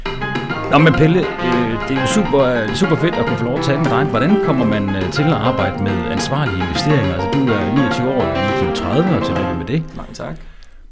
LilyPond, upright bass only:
\new Staff \with { instrumentName = "Upright bass" } { \clef bass \time 4/4 \key f \minor \tempo 4 = 207 f,,4. aes,,4. des,4~ | des,4. aes,,4 aes,,8 bes,,4~ | bes,,4. f,4. c,4~ | c,4. g,4 g,8 f,4~ |
f,4. c,4. f,4~ | f,4. f,4 f,8 g,4~ | g,4. bes,4. c,4~ | c,4. g,4. f,4 |
f,,8 r2. r8 | }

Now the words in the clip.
Nå, men Pelle, øh, det er jo super, super fedt at kunne få lov at tale med dig. Hvordan kommer man øh, til at arbejde med ansvarlige investeringer? Altså, du er 29 år eller lige fyldt 30, og tillykke med det. Mange tak.